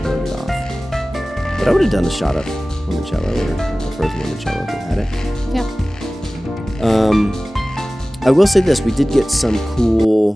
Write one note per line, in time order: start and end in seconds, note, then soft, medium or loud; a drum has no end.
0.00 0.32 F1 medium
0.00 kick medium
0.00 closed hi-hat soft
0.00 short guiro medium
0.05 0.50 C5 medium
0.15 0.21 A3 medium
0.15 0.22 C4 soft
0.15 0.22 F4 medium
0.25 0.52 A3 medium
0.25 0.53 C4 medium
0.25 0.53 F4 medium
0.25 closed hi-hat medium
0.25 short guiro medium
0.37 cross-stick medium
0.37 closed hi-hat medium
0.48 1.21 C2 medium
0.48 0.90 F5 medium
0.48 kick loud
0.48 closed hi-hat medium
0.48 long guiro medium
0.69 0.97 A3 medium
0.69 0.97 C4 medium
0.69 0.97 G4 medium
0.69 cross-stick medium
0.69 closed hi-hat medium
0.69 short guiro medium
0.81 closed hi-hat medium
0.92 1.15 E5 medium
0.92 kick medium
0.92 closed hi-hat medium
0.92 short guiro medium
1.13 1.36 A3 medium
1.13 1.36 C4 medium
1.13 1.37 F4 medium
1.13 1.22 D5 medium
1.13 cross-stick medium
1.13 closed hi-hat medium
1.24 1.30 D5 soft
1.24 closed hi-hat medium
1.31 1.36 D5 medium
1.37 2.09 F1 loud
1.37 1.44 D5 medium
1.37 kick medium
1.37 closed hi-hat soft
1.37 long guiro medium
1.45 1.51 D5 medium
1.53 1.59 D5 soft
1.58 1.65 A#3 medium
1.58 1.65 D4 medium
1.58 1.66 G4 medium
1.58 1.67 D5 medium
1.58 cross-stick medium
1.58 closed hi-hat medium
1.68 1.83 A#3 medium
1.68 1.83 D4 medium
1.68 1.84 G4 medium
1.68 1.75 D5 medium
1.68 closed hi-hat medium
1.81 kick medium
1.81 closed hi-hat soft
1.81 short guiro medium
1.91 1.98 A#3 medium
1.91 1.98 D4 medium
1.91 1.99 G4 medium
2.02 2.29 A#3 medium
2.02 2.30 D4 medium
2.02 2.30 G4 medium
2.02 closed hi-hat medium
2.02 short guiro medium
2.15 cross-stick medium
2.15 closed hi-hat soft
2.25 2.98 D2 medium
2.25 kick loud
2.25 closed hi-hat medium
2.25 long guiro medium
2.46 2.73 A#3 medium
2.46 2.74 D4 medium
2.46 2.74 G4 medium
2.46 cross-stick medium
2.46 closed hi-hat medium
2.46 short guiro medium
2.59 closed hi-hat medium
2.69 kick medium
2.69 closed hi-hat medium
2.69 short guiro medium
2.90 3.13 A#3 medium
2.90 3.13 D4 medium
2.90 3.14 G4 medium
2.90 cross-stick medium
2.90 closed hi-hat medium
3.03 closed hi-hat soft
3.13 3.86 F1 loud
3.13 kick loud
3.13 closed hi-hat soft
3.13 long guiro medium
3.34 3.42 A3 medium
3.34 3.43 D4 medium
3.34 3.43 F4 medium
3.34 cross-stick medium
3.34 closed hi-hat medium
3.46 3.59 A3 medium
3.46 3.60 D4 medium
3.46 3.60 F4 medium
3.46 closed hi-hat medium
3.58 4.04 E5 medium
3.58 kick medium
3.58 closed hi-hat soft
3.58 short guiro medium
3.68 3.75 A3 medium
3.68 3.75 D4 soft
3.68 3.76 F4 medium
3.78 4.06 A3 medium
3.78 4.07 D4 medium
3.78 4.07 F4 medium
3.78 closed hi-hat medium
3.78 short guiro medium
3.91 cross-stick medium
3.91 closed hi-hat soft
4.02 4.75 A1 medium
4.02 4.48 A5 medium
4.02 kick medium
4.02 closed hi-hat medium
4.02 long guiro medium
4.23 4.50 A3 medium
4.23 4.51 D4 medium
4.23 4.51 F4 medium
4.23 cross-stick medium
4.23 closed hi-hat medium
4.23 short guiro medium
4.36 closed hi-hat medium
4.45 4.69 G5 medium
4.45 kick medium
4.45 closed hi-hat medium
4.45 short guiro medium
4.67 4.90 A3 medium
4.67 4.90 D4 medium
4.67 4.91 E4 medium
4.67 5.31 F5 medium
4.67 cross-stick medium
4.67 closed hi-hat medium
4.80 closed hi-hat medium
4.90 5.64 F1 medium
4.90 kick medium
4.90 closed hi-hat medium
4.90 long guiro medium
5.12 5.19 A#3 medium
5.12 5.19 D4 medium
5.12 5.20 F4 medium
5.12 cross-stick medium
5.12 closed hi-hat medium
5.23 5.37 A#3 medium
5.23 5.37 D4 medium
5.23 5.37 F4 medium
5.23 closed hi-hat medium
5.35 kick medium
5.35 closed hi-hat soft
5.35 short guiro medium
5.46 5.53 A#3 medium
5.46 5.53 D4 medium
5.46 5.53 E4 medium
5.57 5.84 A#3 medium
5.57 5.84 D4 medium
5.57 5.85 F4 medium
5.57 closed hi-hat medium
5.57 short guiro medium
5.69 cross-stick medium
5.69 closed hi-hat soft
5.79 6.52 F2 medium
5.79 kick loud
5.79 closed hi-hat medium
5.79 long guiro medium
6.01 6.28 A#3 medium
6.01 6.28 D4 medium
6.01 6.29 E4 medium
6.01 cross-stick medium
6.01 closed hi-hat medium
6.01 short guiro medium
6.13 closed hi-hat medium
6.23 kick medium
6.23 snare soft
6.23 short guiro medium
6.35 high tom medium
6.45 6.67 A#3 medium
6.45 6.68 D4 medium
6.45 6.68 F4 medium
6.45 mid tom medium
6.57 floor tom medium
6.67 7.40 F1 medium
6.67 kick medium
6.67 closed hi-hat soft
6.67 long guiro medium
6.89 6.96 A3 medium
6.89 6.97 C4 medium
6.89 6.97 F4 medium
6.89 cross-stick medium
6.89 closed hi-hat medium
7.00 7.13 A3 medium
7.00 7.14 C4 medium
7.00 7.15 F4 medium
7.00 closed hi-hat medium
7.11 7.57 D6 medium
7.11 kick medium
7.11 closed hi-hat soft
7.11 short guiro medium
7.24 7.30 A3 medium
7.24 7.30 C4 medium
7.24 7.30 F4 medium
7.33 7.61 A3 medium
7.33 7.61 C4 medium
7.33 7.61 F4 medium
7.33 closed hi-hat medium
7.33 short guiro medium
7.45 cross-stick medium
7.45 closed hi-hat soft
7.55 8.29 C2 medium
7.55 7.79 C6 medium
7.55 kick medium
7.55 closed hi-hat medium
7.55 long guiro medium
7.77 8.04 A3 medium
7.77 8.05 C4 medium
7.77 8.05 F4 medium
7.77 8.21 A5 medium
7.77 cross-stick medium
7.77 closed hi-hat medium
7.77 short guiro medium
7.89 closed hi-hat medium
7.99 kick medium
7.99 closed hi-hat medium
7.99 short guiro medium
8.21 8.44 A3 medium
8.21 8.44 C4 medium
8.21 8.45 F4 medium
8.21 8.45 A5 medium
8.21 cross-stick medium
8.21 closed hi-hat medium
8.34 closed hi-hat soft
8.44 9.17 F1 loud
8.44 8.86 G5 medium
8.44 kick medium
8.44 closed hi-hat medium
8.44 long guiro medium
8.64 8.72 A#3 medium
8.64 8.73 D4 medium
8.64 8.73 G4 medium
8.64 cross-stick medium
8.64 closed hi-hat medium
8.76 8.90 A#3 medium
8.76 8.91 D4 medium
8.76 8.91 G4 medium
8.76 closed hi-hat medium
8.89 kick medium
8.89 closed hi-hat medium
8.89 short guiro medium
8.98 9.06 A#3 medium
8.98 9.06 D4 medium
8.98 9.07 G4 medium
9.09 9.37 A#3 medium
9.09 9.37 D4 medium
9.09 9.37 G4 medium
9.09 closed hi-hat medium
9.09 short guiro medium
9.22 cross-stick medium
9.22 closed hi-hat medium
9.33 10.05 D2 medium
9.33 kick medium
9.33 closed hi-hat medium
9.33 long guiro medium
9.53 9.81 A#3 medium
9.53 9.81 D4 medium
9.53 9.81 G4 medium
9.53 cross-stick medium
9.53 closed hi-hat medium
9.53 short guiro medium
9.67 closed hi-hat soft
9.77 kick medium
9.77 closed hi-hat soft
9.77 short guiro medium
9.98 10.05 A#3 medium
9.98 10.05 D4 medium
9.98 10.05 G4 medium
9.98 cross-stick medium
9.98 closed hi-hat medium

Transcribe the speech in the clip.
wrote it off. But I would have done a shot of limoncello or drank a frozen limoncello if we had it. Yeah. Um, I will say this: we did get some cool